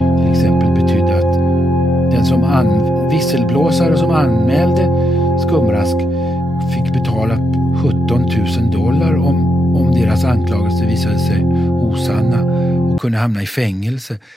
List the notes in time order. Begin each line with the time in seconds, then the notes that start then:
Already playing: F2 C3 F4 C5 G5 G#5
5.89 F2 C3 F4
6.04 C5
8.02 G5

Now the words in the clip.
till exempel betydde att den som an, visselblåsare som anmälde skumrask fick betala 17 000 dollar om, om deras anklagelser visade sig osanna och kunde hamna i fängelse.